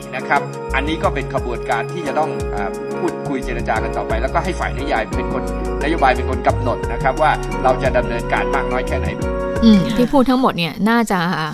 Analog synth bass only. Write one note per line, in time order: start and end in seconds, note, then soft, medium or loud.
0.69 0.90 A#1 medium
3.42 3.64 F1 medium
4.10 4.80 A#1 medium
4.79 5.00 F1 medium
5.13 6.17 G#1 loud
6.15 6.36 D#2 medium
6.49 6.70 G#2 medium
6.83 8.89 D#1 loud
8.87 9.09 D#2 medium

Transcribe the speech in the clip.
นะครับอันนี้ก็เป็นขบวนการที่จะต้องอพูดคุยเจรจากันต่อไป แล้วก็ให้ฝ่ายนโยบายเป็นคนนโยบายเป็นคนกำหนดนะครับ ว่าเราจะดำเนินการมากน้อยแค่ไหนอืที่พูดทั้งหมดเนี่ยน่าจะ